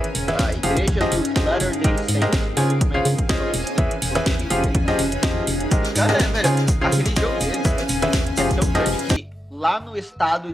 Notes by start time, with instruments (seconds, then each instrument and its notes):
Already playing: ambient pad C#4 G#5
0.04 closed hi-hat
0.15 fm bass E1, open hi-hat
0.28 grand piano E3 E4 G#4 B4 C#5 E5, snare, closed hi-hat
0.39 fm bass E2, kick, snare, closed hi-hat
0.52 closed hi-hat
0.63 fm bass F1, grand piano F3 F4 G4 G#4 C5 F5, ambient pad D#4, open hi-hat
0.77 ambient pad G#4, kick, closed hi-hat
0.87 fm bass F2, kick, closed hi-hat
0.94 ambient pad F5
1.01 grand piano F3 F4 G4 G#4 C5 D#5, snare, closed hi-hat
1.12 fm bass F1, open hi-hat
1.25 closed hi-hat
1.36 fm bass F2, grand piano F3 F4 G4 G#4 C5 D#5, kick, snare, closed hi-hat
1.60 fm bass F1, open hi-hat
1.73 closed hi-hat
1.84 fm bass G#1, grand piano G#3 G4 G#4 A#4 C5 D#5, kick, closed hi-hat
1.98 closed hi-hat
2.08 fm bass G#2, open hi-hat
2.18 grand piano G#3 G4 G#4 A#4 C5 D#5, ambient pad G#5, snare, closed hi-hat
2.33 fm bass G#1, kick, snare, closed hi-hat
2.57 fm bass C#3, grand piano C#3 F4 G#4 C5 C#5 G#5, ambient pad C#4, open hi-hat
2.70 closed hi-hat
2.81 fm bass C#2, kick, closed hi-hat
2.94 grand piano C#3 F4 G#4 C5 C#5 F5
3.05 fm bass C#3, open hi-hat
3.18 kick, closed hi-hat
3.29 fm bass C#2, grand piano F4 G#4 C5 C#5 D#5, kick, snare, closed hi-hat
3.54 fm bass E1, open hi-hat
3.67 closed hi-hat
3.78 fm bass E2, grand piano E3 E4 G#4 B4 C#5 E5, kick, closed hi-hat
3.91 closed hi-hat
4.02 fm bass E1, open hi-hat
4.15 grand piano E3 E4 G#4 B4 C#5 E5, snare, closed hi-hat
4.26 fm bass E2, kick, snare, closed hi-hat
4.39 closed hi-hat
4.50 fm bass F1, grand piano F3 F4 G4 G#4 C5 F5, ambient pad D#4, open hi-hat
4.55 ambient pad G#4
4.64 kick, closed hi-hat
4.75 fm bass F2, kick, closed hi-hat
4.88 grand piano F3 F4 G4 G#4 C5 D#5, snare, closed hi-hat
4.99 fm bass F1, open hi-hat
5.12 closed hi-hat
5.23 fm bass F2, grand piano F3 F4 G4 G#4 C5 D#5, kick, snare, closed hi-hat
5.47 fm bass F1, open hi-hat
5.60 closed hi-hat
5.71 fm bass G#1, grand piano G#3 G4 G#4 A#4 C5 D#5, kick, closed hi-hat, shaker
5.84 snare, closed hi-hat
5.96 fm bass G#2, open hi-hat, shaker
6.05 grand piano G#3 G4 G#4 A#4 C5 D#5, ambient pad G#5, snare, closed hi-hat
6.19 fm bass G#1, kick, snare, closed hi-hat, shaker
6.33 snare
6.44 fm bass C#3, grand piano C#3 F4 G#4 C5 C#5 G#5, ambient pad C#4, open hi-hat, shaker
6.57 snare, closed hi-hat
6.68 fm bass C#2, kick, closed hi-hat, shaker
6.81 grand piano C#3 F4 G#4 C5 C#5 F5
6.92 fm bass C#3, open hi-hat, shaker
7.05 kick, snare, closed hi-hat
7.16 fm bass C#2, grand piano F4 G#4 C5 C#5 D#5, kick, snare, closed hi-hat, shaker
7.29 closed hi-hat
7.41 fm bass E1, open hi-hat, shaker
7.54 closed hi-hat
7.65 fm bass E2, grand piano E3 E4 G#4 B4 C#5 E5, kick, closed hi-hat, shaker
7.78 snare, closed hi-hat
7.89 fm bass E1, open hi-hat, shaker
8.02 grand piano E3 E4 G#4 B4 C#5 E5, snare, closed hi-hat
8.13 fm bass E2, kick, snare, closed hi-hat, shaker
8.27 closed hi-hat
8.37 fm bass F1, grand piano F3 F4 G4 G#4 C5 F5, ambient pad D#4, snare, open hi-hat, shaker
8.44 ambient pad G#4
8.51 kick, snare, closed hi-hat
8.60 fm bass F2, ambient pad F5, kick, closed hi-hat, shaker
8.75 grand piano F3 F4 G4 G#4 C5 D#5, snare, closed hi-hat
8.86 fm bass F1, open hi-hat
8.99 closed hi-hat
9.10 fm bass F2, grand piano F3 F4 G4 G#4 C5 D#5, kick, snare, closed hi-hat, shaker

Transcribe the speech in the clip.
A igreja dos Latter-day Saints. Não sei como é que pronuncia em português isso daí, mas. Os caras, velho, a religião deles é tipo, é tão grande que lá no estado